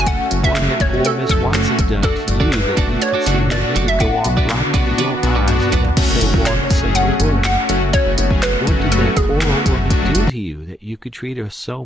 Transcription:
Already playing: analog synth bass F#1, supersaw synth A3 C#4 F#4, downlifter
0.06 analog polysynth A3 C#4 A4, synth pluck F#5, kick, closed hi-hat
0.31 analog synth bass F#1, closed hi-hat
0.43 analog polysynth A3 C#4 F#4, synth pluck E5, kick
0.56 snare, clap, closed hi-hat
0.80 analog synth bass F#1, analog polysynth A3 C#4 F#4, synth pluck C#5, kick, closed hi-hat
1.05 synth pluck A4, closed hi-hat
1.29 analog synth bass F#1, analog polysynth A3 C#4 A4, synth pluck A4, kick, closed hi-hat
1.54 analog polysynth A3 C#4 F#4, snare, clap, closed hi-hat
1.79 analog synth bass F#1, kick, closed hi-hat
2.03 analog polysynth A3 D4 F#4, clean electric guitar D4 F#4 A4 D5, supersaw synth D4 F#4, synth pluck A4, kick, closed hi-hat
2.15 muted clean electric guitar stroke
2.28 analog synth bass F#1, muted clean electric guitar stroke, closed hi-hat
2.40 analog polysynth A3 D4 F#4, clean electric guitar D4 F#4 A4 D5, kick
2.53 synth pluck B4, snare, clap, closed hi-hat
2.65 muted clean electric guitar stroke
2.77 analog synth bass F#1, analog polysynth A3 D4 F#4, clean electric guitar D4 F#4 A4 D5, kick, closed hi-hat
2.89 muted clean electric guitar stroke
3.02 synth pluck C#5, muted clean electric guitar stroke, closed hi-hat
3.14 clean electric guitar D4 F#4 A4 D5
3.26 analog synth bass F#1, analog polysynth A3 D4 F#4, clean electric guitar D4 F#4 A4 D5, closed hi-hat
3.39 muted clean electric guitar stroke
3.51 analog polysynth A3 D4 F#4, synth pluck D5, snare, clap, closed hi-hat
3.63 muted clean electric guitar stroke
3.75 analog synth bass F#1, clean electric guitar D4 F#4 A4 D5, closed hi-hat
3.88 synth pluck E5, muted clean electric guitar stroke
4.00 analog polysynth B3 D4 F#4, supersaw synth B3 D4, clean electric guitar D4 F#4 B4 D5, synth pluck F#5, kick, closed hi-hat
4.12 muted clean electric guitar stroke
4.24 analog synth bass B1, muted clean electric guitar stroke, closed hi-hat
4.37 analog polysynth B3 D4 F#4, clean electric guitar D4 F#4 B4 D5, kick
4.50 snare, clap, closed hi-hat
4.61 muted clean electric guitar stroke
4.74 analog synth bass B1, analog polysynth B3 D4 F#4, clean electric guitar D4 F#4 B4 D5, kick, closed hi-hat
4.86 muted clean electric guitar stroke
4.98 clean electric guitar D4 F#4 B4 D5, closed hi-hat, high tom
5.11 muted clean electric guitar stroke
5.23 analog synth bass B1, analog polysynth B3 D4 F#4, muted clean electric guitar stroke, closed hi-hat, mid tom
5.35 clean electric guitar D4 F#4 B4 D5
5.47 analog polysynth B3 D4 F#4, closed hi-hat, mid tom
5.60 muted clean electric guitar stroke, mid tom
5.72 analog synth bass B1, clean electric guitar D4 F#4 B4 D5, closed hi-hat, floor tom
5.84 muted clean electric guitar stroke, floor tom
5.96 analog polysynth F#3 A3 C#4 F#4, supersaw synth A3 C#4 F#4, kick, closed hi-hat, crash, impact
6.09 analog synth bass F#1
6.21 analog synth bass F#1, closed hi-hat
6.33 analog polysynth F#3 A3 C#4 F#4, kick
6.46 synth pluck C#5, snare, clap, closed hi-hat
6.70 analog synth bass F#1, analog polysynth F#3 A3 C#4 G#4, kick, closed hi-hat
6.83 analog synth bass F#1
6.95 synth pluck F#5, closed hi-hat
7.20 analog synth bass F#1, closed hi-hat
7.44 synth pluck F#5, snare, clap, closed hi-hat
7.57 analog polysynth C#4 F#4
7.69 analog synth bass F#1, analog polysynth F#3 A3 C#4 F#4, closed hi-hat
7.93 analog polysynth F#3 A3 C#4 F#4, supersaw synth B3, synth pluck C#5, kick, closed hi-hat
8.06 analog synth bass F#1
8.18 analog synth bass F#1, closed hi-hat
8.30 analog polysynth F#3 A3 C#4 G#4, kick
8.43 synth pluck B4, snare, clap, closed hi-hat
8.67 analog synth bass F#1, analog polysynth F#3 A3 C#4 F#4, kick, closed hi-hat
8.80 analog synth bass F#1
8.92 synth pluck A4, closed hi-hat
9.16 analog synth bass F#1, synth pluck G#4, kick, closed hi-hat
9.41 snare, clap, closed hi-hat
9.53 analog polysynth C#4 F#4
9.66 analog synth bass F#1, analog polysynth F#3 A3 C#4 F#4, kick, closed hi-hat
9.90 analog polysynth F#3 A3 D4 F#4, supersaw synth D4, kick, closed hi-hat
10.03 analog synth bass F#1
10.15 analog synth bass F#1, closed hi-hat

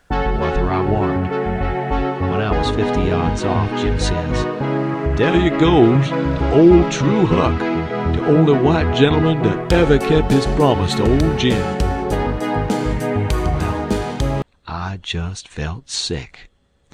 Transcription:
0.10 analog synth bass F#1, string machine C#3 F#3 A3 F#4, analog polysynth C#4 F#4 A4
0.25 analog synth bass F#1
0.40 analog polysynth C#4 F#4 A4
0.55 analog synth bass F#1
0.70 analog polysynth C#4 F#4 A4
0.85 analog synth bass F#1
1.00 analog polysynth C#4 F#4 A4
1.15 analog synth bass F#2
1.30 analog polysynth C#4 F#4 A4
1.45 analog synth bass F#1
1.60 analog synth bass F#1, analog polysynth C#4 F#4 A4
1.90 analog synth bass F#1, analog polysynth C#4 F#4 A4
2.20 analog synth bass F#2, analog polysynth C#4 F#4 A4
2.50 analog synth bass G#1, string machine B2 D#3 G#3 D#4, analog polysynth B3 D#4 G#4
2.65 analog synth bass G#1
2.80 analog polysynth B3 D#4 G#4
2.95 analog synth bass G#1
3.10 analog polysynth B3 D#4 G#4
3.25 analog synth bass G#1
3.40 analog polysynth B3 D#4 F#4
3.55 analog synth bass G#2
3.71 analog polysynth B3 D#4 G#4
3.85 analog synth bass G#1
4.00 analog synth bass G#1, analog polysynth B3 D#4 B4
4.30 analog synth bass G#1, analog polysynth B3 D#4 F#4
4.60 analog synth bass C#3, string machine C#3 E3 E4, analog polysynth C#4 E4 G#4
5.05 analog synth bass C#2
5.20 analog polysynth C#4 E4 G#4
5.35 analog synth bass C#2
5.50 analog polysynth C#4 E4 G#4
5.65 analog synth bass C#2
5.80 analog polysynth C#4 E4 G#4
5.95 analog synth bass C#3
6.11 analog polysynth C#4 E4 B4
6.25 analog synth bass C#2
6.40 analog synth bass C#2, analog polysynth C#4 E4 G#4
6.70 analog synth bass C#2, analog polysynth C#4 E4 G#4
7.00 analog synth bass C#3, analog polysynth C#4 E4 B4
7.30 analog synth bass E2, string machine B2 E3, analog polysynth B3 E4 G#4
7.45 analog synth bass E2
7.60 analog polysynth B3 E4 G#4
7.75 analog synth bass E2
7.90 analog polysynth B3 E4 G#4
8.05 analog synth bass E2
8.20 analog polysynth B3 E4 G#4
8.35 analog synth bass E3
8.50 analog polysynth B3 E4 F#4
8.65 analog synth bass E2
8.80 analog synth bass E2, analog polysynth B3 E4 G#4
9.10 analog synth bass E2, analog polysynth B3 E4 G#4
9.40 analog synth bass E3, analog polysynth B3 E4 F#4
9.70 analog synth bass F#1, string machine C#3 F#3 A3 F#4, analog polysynth C#4 F#4 A4, kick, closed hi-hat
9.85 analog synth bass F#1
10.00 analog polysynth C#4 F#4 A4, closed hi-hat
10.15 analog synth bass F#1
10.30 analog polysynth C#4 F#4 A4, snare, closed hi-hat
10.45 analog synth bass F#1
10.60 analog polysynth C#4 F#4 A4, closed hi-hat
10.75 analog synth bass F#2
10.90 analog polysynth C#4 F#4 A4, closed hi-hat
11.05 analog synth bass F#1, mid tom
11.20 analog synth bass F#1, analog polysynth C#4 F#4 A4, kick, closed hi-hat, mid tom
11.50 analog synth bass F#1, analog polysynth C#4 F#4 A4, snare, closed hi-hat
11.80 analog synth bass F#2, analog polysynth C#4 F#4 A4, kick, closed hi-hat
12.10 analog synth bass G#1, string machine B2 D#3 G#3 D#4, analog polysynth B3 D#4 G#4, closed hi-hat
12.25 analog synth bass G#1
12.40 analog polysynth B3 D#4 G#4, closed hi-hat
12.56 analog synth bass G#1
12.70 analog polysynth B3 D#4 G#4, snare, closed hi-hat
12.85 analog synth bass G#1
13.00 analog polysynth B3 D#4 G#4, closed hi-hat
13.15 analog synth bass G#2
13.30 analog polysynth B3 D#4 F#4, kick, closed hi-hat
13.45 analog synth bass G#1, mid tom
13.60 analog synth bass G#1, analog polysynth B3 D#4 G#4, closed hi-hat, mid tom
13.90 analog synth bass G#1, analog polysynth B3 D#4 G#4, snare, closed hi-hat
14.20 analog synth bass C#3, string machine C#3 E3 E4, analog polysynth C#4 E4 G#4, kick, closed hi-hat

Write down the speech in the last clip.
or whether I warn't. When I was fifty yards off Jim says: "Dar you goes, de ole true Huck, de only white gen'elman dat ever kep' his promise to old Jim." Well, I just felt sick.